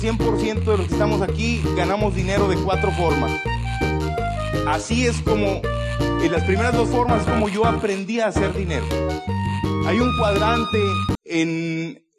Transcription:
Already playing: A#1
0.20 D4 F4 A#4, cowbell, high conga, short guiro
0.39 short guiro
0.55 F2, cowbell, high conga, long guiro
0.92 D2 D4 F4 A#4, cowbell, high conga, short guiro
1.11 short guiro
1.28 D#2, cowbell, high conga, long guiro
1.64 D#4 G4 A#4, cowbell, high conga, short guiro
1.83 short guiro
2.00 A#1, cowbell, high conga, long guiro
2.19 high conga
2.36 D#2 D#4 G4 A#4, cowbell, low conga, low timbale, short guiro
2.55 low conga, short guiro
2.72 D#2 G5, cowbell, high conga, long guiro
3.08 D#4 G4 A#4 G5, cowbell, high conga, short guiro
3.28 short guiro
3.45 A#1 A#5, cowbell, high conga, long guiro
3.65 G5
3.81 D#2 D#4 G4 A#4, cowbell, high conga, low timbale, short guiro
4.00 F5, short guiro
4.18 G#1 F5, cowbell, high conga, long guiro
4.37 D#5
4.53 D#4 G#4 C5, cowbell, high conga, short guiro
4.73 short guiro
4.90 D#2, cowbell, high conga, long guiro
5.26 G#1 D#4 G#4 C5, cowbell, high conga, low conga, short guiro
5.46 short guiro
5.63 A#1 D5, cowbell, high conga, long guiro
5.99 D4 F4 A#4 D5, cowbell, high conga, short guiro
6.19 short guiro
6.35 F2 G5, cowbell, high conga, long guiro
6.55 F5
6.72 A#1 D4 F4 A#4 F5, cowbell, high conga, low timbale, short guiro
6.90 D5, short guiro
7.09 D#2 D#4 G4 A#4 D#5 G5, low conga, high timbale, long guiro
7.27 D#2 D#4 G4 A#4 D#5 G5, low conga, high timbale, long guiro
7.63 D#2 D#4 G4 A#4 D#5 G5, low conga, high timbale, long guiro
8.35 D#2 D#4 G4 A#4 D#5 G5, low conga, high timbale, long guiro
8.54 D#2, cowbell, high conga, long guiro
8.68 A4
8.73 A#4, high conga
8.90 D#4 G4 A#4 C#5, cowbell, high conga, short guiro
9.08 F#5, short guiro
9.27 G2 A#5, cowbell, long guiro
9.45 high conga
9.63 G2 D#4 G4 A#4 C#6, cowbell, high conga, short guiro
9.81 high conga, short guiro
9.99 D#2 D#6, cowbell, high conga, long guiro
10.18 high conga, low conga
10.36 D#4 G4 A#4, cowbell, high conga, short guiro
10.55 short guiro
10.72 G2, cowbell, long guiro
11.09 G2 D#4 G4 A#4, cowbell, high conga, low conga, short guiro

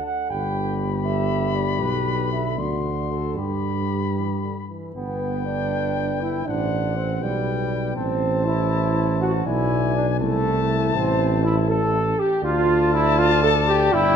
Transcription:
Already playing: D3
0.06 F#5
0.30 G1 G4 G5 B5
1.06 E5
1.55 D5
1.80 B1 D3 B4
2.32 E5
2.58 D2 F#4 D5 C6
3.11 A4
3.36 G2 G4 B5
4.16 E3
4.43 D3
4.69 E3
4.95 G1 B3 B4 G5
5.45 D4
6.22 E4
6.46 A1 D4 C5 F#5
6.96 C4
7.21 B1 G3 B4 G5
7.95 A1 C4 C5 A5
8.45 E4
9.20 F#4
9.46 B1 E4 D5 G#5
9.95 D4
10.20 C2 A3 E4 A5
10.95 A1 C4
11.44 E4
11.69 A4
12.19 G4
12.43 D2 F4 D5 A5
12.93 E4
13.18 F4
13.43 A4
13.68 G4
13.93 G1 E4 G5

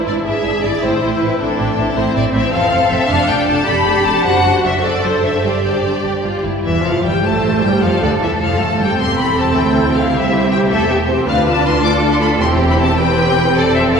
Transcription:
Already playing: E4
0.06 G#1 G#2 D4 E4 D5
0.24 G#1 G#2 D4 E4 G#4 E5
0.43 G#1 G#2 D4 E4
0.63 G#1 G#2 D4 E4 D5
0.81 A1 A2 C4 E4 C5
1.01 A1 A2 C4 E4
1.19 A1 A2 C4 E4 B4
1.38 A1 A2 C4 D4 E4 A4
1.57 A1 A2 C4 E4
1.77 A1 A2 C4 E4
1.95 A1 A2 C4 E4 C5
2.15 A1 A2 C4 E4 D5
2.34 A1 A2 C4 E4 E5
2.52 F1 F2 C4 A4 F5
2.72 F1 F2 C4 A4
2.91 F1 F2 C4 A4 E5
3.08 F1 F2 D4 A4 F5
3.28 F1 F2 D4 A4 G5
3.48 F1 F2 D4 A4 A5
3.67 F1 F2 D4 G4 A4 B5
3.86 F1 F2 D4 A4
4.05 F1 F2 D4 A4 A5
4.24 F#1 F#2 D4 F#4 C5 F#5
4.44 F#1 F#2 D4 C5
4.64 F#1 F#2 D4 C5 E5
4.83 F#1 F#2 D4 A4 C5 D5
5.03 F#1 F#2 D4 C5
5.23 F#1 F#2 D4 C5 E5
5.42 G1 G2 D4 G4 C5 D5
5.63 G1 G2 D4 C5
5.84 G1 G2 D4 C5
6.04 G1 G2 G4
6.24 G1 G2 F4
6.45 G1 G2 E4
6.64 E1 E2 E3 E5
6.84 F1 F2 F3 F5
7.03 G1 G2 G3 G5
7.24 A1 A2 A3 C5 A5
7.62 G1 G2 G3 G5
7.82 F1 F2 F3 A4 F5
8.01 D2 D3 D5
8.21 E1 E2 E3 E5
8.41 F1 F2 F3 F5
8.60 A1 A2 A3 A5
8.80 G1 G2 G3 G5
8.99 E1 E2 C4 G4 A4 C6
9.19 B5
9.38 A5
9.56 D2 E4 G5
9.95 F5
10.13 C2 C4 G4 E5
10.51 G5
10.69 E1 E2 A3 A4 E5
10.88 B3 G4
11.08 C4 C5
11.27 D2 D4 F4 B4 F5
11.46 A5
11.66 C6
11.83 A4 D6
12.13 C6
12.22 B5
12.40 E1 E2 C4 E4 G4 C6
12.70 B5
12.79 A5
12.98 C4 G4 B4 G5
13.55 F1 F2 C4 A4 D5
13.74 E5
13.94 F5

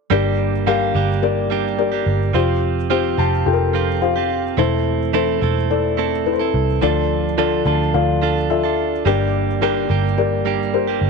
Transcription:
0.10 G1 G2 G3 A#3 D4 G4 A#4 D5
0.66 G2 D3 G3 A#3 D4 G4 A#4 F5
0.94 G1 G3 A#3 D4 G4
1.22 G4 A#4 D5
1.50 G3 A#3 D4 G4
1.78 G4 A#4 D5
1.92 G3 A#3 D4 G4
2.07 G1
2.33 F1 F3 C4 F4 G4 C5
2.90 F3 C4 F4 G4 C5
3.18 F1 F3 C4 F4 G4 A5
3.46 F1 F4 G4 A4 G5
3.53 A#4
3.73 F3 C4 F4 G4
4.01 F4 G4 C5 F5
4.16 C4 F4 G4
4.57 E1 E3 A3 C4 E4 A4 C5
5.13 E3 A3 C4 E4 A4 C5
5.41 E1 A3 C4 E4 A4
5.70 E4 A4 D5
5.97 A3 C4 E4 A4
6.26 E4 A4 B4
6.33 C5
6.39 C4 E4 A4
6.54 C2
6.81 D2 D3 F3 D4 F4 A4 D5
7.37 D3 F3 D4 F4 A4 D5
7.65 D2 F3 D4 F4 A4 A5
7.94 D2 F4 A4 D5 F5
8.22 F3 D4 F4 A4
8.50 F4 A4 D5 E5
8.63 D4 F4 A4
9.05 G1 G2 G3 A#3 D4 G4 A#4 D5
9.61 G2 D3 G3 A#3 D4 G4 A#4 D5
9.89 G1 G3 A#3 D4 G4
10.18 G4 A#4 D5
10.45 G3 A#3 D4 G4
10.73 G4 A#4 C5
10.87 G3 A#3 D4 G4
11.02 G1

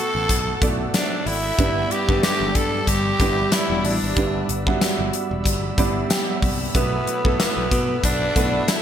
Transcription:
Already playing: B2 A3 B3 E4 F#4 A4 B4 F#5 A5 E6
0.15 A1
0.29 B1, kick, closed hi-hat
0.61 B1 A3 B3 E4 F#4 D5, kick, closed hi-hat
0.94 D4 D5, snare, closed hi-hat, tambourine
1.26 G#1 E4 E5, open hi-hat
1.58 G1 G2 G3 B3 D4 E4 B4 D5 B5 E6, kick, closed hi-hat
1.91 G3 E4 G4 B4 G5, closed hi-hat
2.08 G1 E3 G3 B3 D4 E4 A4 B4, kick
2.23 G4 G5, snare, closed hi-hat, tambourine
2.41 G1
2.55 G2 A4 A5, kick, closed hi-hat
2.87 G1 G4 G5, kick, closed hi-hat
3.19 G1 E3 G3 B3 D4 E4 G4 B4, kick, closed hi-hat
3.52 E4 E5, snare, closed hi-hat, tambourine
3.70 E1 B2 G3 E4
3.84 A1 D4 D5, open hi-hat
4.02 G#1
4.16 G1 G2 G3 B3 D4 E4 B4, kick, closed hi-hat
4.49 G1, closed hi-hat
4.66 G3 B3 D4 E4 F#4, kick
4.81 snare, closed hi-hat, tambourine
4.99 G1
5.13 closed hi-hat
5.31 E1
5.45 G1, kick, closed hi-hat
5.78 G1 G3 B3 D4 E4 D5 B5, kick, closed hi-hat
6.10 G5, snare, closed hi-hat, tambourine
6.28 E5
6.42 C2, kick, open hi-hat
6.74 B1 B2 A3 B3 E4 F#4 A4 B4 F#5, kick, closed hi-hat
7.07 F#3 E4 B4, closed hi-hat
7.24 B1 F#3 A3 B3 E4 F#4 A4 B4, kick
7.40 B3 B4, snare, closed hi-hat, tambourine
7.57 B1
7.71 B2, kick, closed hi-hat
8.03 B1 D4 D5, kick, closed hi-hat
8.36 B1 B2 A3 B3 E4 F#4 B4, kick, closed hi-hat
8.68 E4 E5, snare, closed hi-hat, tambourine

